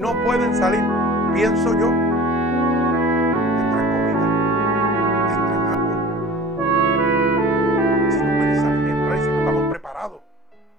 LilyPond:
<<
  \new Staff \with { instrumentName = "Trumpet" } { \time 4/4 \key a \major \tempo 4 = 74 gis''2 gis''4 gis''4 | a''4 a''4 fis''4. r8 | \key d \major e''4 a''2. | }
  \new Staff \with { instrumentName = "Trumpet" } { \time 4/4 \key a \major b'8 gis'8 fis'8 e'8 e'8 fis'4 e'8 | fis'8 e'8 cis'2~ cis'8 r8 | \key d \major cis''8 b'8 a'8 g'8 g'8 a'4. | }
  \new Staff \with { instrumentName = "French horn" } { \time 4/4 \key a \major b2~ b8 r8 b4 | cis'4 fis'4 e'8 e'8 fis'8 fis'8 | \key d \major e'2 d'8 r8 fis'8 e'8 | }
  \new Staff \with { instrumentName = "Trombone" } { \clef bass \time 4/4 \key a \major gis2~ gis8 r8 cis'8 b8 | a4 e8 gis8 fis4 e4~ | \key d \major e4 e'4 d'4. r8 | }
  \new Staff \with { instrumentName = "Bass trombone" } { \clef bass \time 4/4 \key a \major e,1 | a,,2.~ a,,8 r8 | \key d \major cis,2 d,2 | }
>>